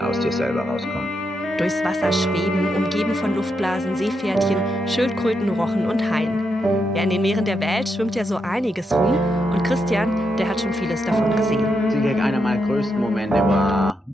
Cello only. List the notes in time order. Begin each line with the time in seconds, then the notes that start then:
Already playing: A#3
0.82 D4
1.43 D#4
2.01 D4
3.21 C4
4.35 A#3
5.52 A3
6.65 G3
8.91 F3
10.04 A3
10.57 A#3
11.09 A3
12.22 G#3
13.31 G3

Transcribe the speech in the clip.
aus dir selber rauskommen. Durchs Wasser schweben, umgeben von Luftblasen, Seepferdchen, Schildkröten, Rochen und Haien. Ja, in den Meeren der Welt schwimmt ja so einiges rum und Christian, der hat schon vieles davon gesehen. Sicherlich einer meiner größten Momente war,